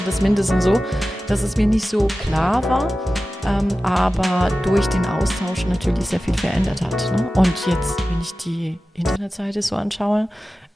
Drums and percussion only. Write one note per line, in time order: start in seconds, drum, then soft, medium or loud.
0.12 kick medium
0.12 closed hi-hat soft
0.21 closed hi-hat medium
0.38 closed hi-hat soft
0.48 kick loud
0.48 closed hi-hat medium
0.65 closed hi-hat soft
0.75 closed hi-hat medium
0.92 kick medium
0.92 closed hi-hat soft
1.01 snare loud
1.01 clap medium
1.01 closed hi-hat medium
1.19 closed hi-hat medium
1.28 kick medium
1.28 closed hi-hat medium
1.46 closed hi-hat soft
1.56 kick loud
1.56 closed hi-hat medium
1.73 closed hi-hat medium
1.83 snare medium
1.83 closed hi-hat medium
2.00 kick medium
2.00 closed hi-hat soft
2.10 snare loud
2.10 clap medium
2.10 closed hi-hat medium
2.26 kick medium
2.26 closed hi-hat soft
2.36 closed hi-hat medium
2.54 closed hi-hat medium
2.63 closed hi-hat medium
2.80 closed hi-hat medium
2.89 closed hi-hat medium
3.06 kick medium
3.06 closed hi-hat soft
3.16 snare loud
3.16 clap medium
3.16 closed hi-hat medium
3.33 closed hi-hat medium
3.42 kick medium
3.42 closed hi-hat medium
3.60 closed hi-hat soft
3.70 closed hi-hat medium
3.87 closed hi-hat medium
3.96 kick medium
3.96 snare medium
3.96 closed hi-hat medium
4.14 closed hi-hat soft
4.23 snare loud
4.23 clap medium
4.23 closed hi-hat medium
4.40 kick medium
4.40 closed hi-hat soft
4.50 closed hi-hat medium
4.67 closed hi-hat medium
4.77 kick loud
4.77 closed hi-hat medium
4.94 closed hi-hat soft
5.04 closed hi-hat medium
5.21 kick loud
5.21 closed hi-hat soft
5.30 snare loud
5.30 clap medium
5.30 closed hi-hat medium
5.48 closed hi-hat medium
5.57 kick medium
5.57 closed hi-hat medium
5.74 closed hi-hat soft
5.84 kick medium
5.84 closed hi-hat medium
6.01 closed hi-hat medium
6.11 snare medium
6.11 closed hi-hat medium
6.28 kick medium
6.28 closed hi-hat soft
6.38 snare loud
6.38 clap medium
6.38 closed hi-hat medium
6.55 kick medium
6.55 closed hi-hat soft
6.64 closed hi-hat medium
6.81 closed hi-hat soft
6.91 closed hi-hat medium
7.08 closed hi-hat soft
7.18 closed hi-hat medium
7.35 kick medium
7.35 closed hi-hat soft
7.44 snare loud
7.44 clap medium
7.44 closed hi-hat medium
7.62 closed hi-hat medium
7.71 kick medium
7.71 closed hi-hat medium
7.88 closed hi-hat soft
7.98 kick loud
7.98 snare medium
9.05 kick loud
9.05 closed hi-hat medium
9.05 crash medium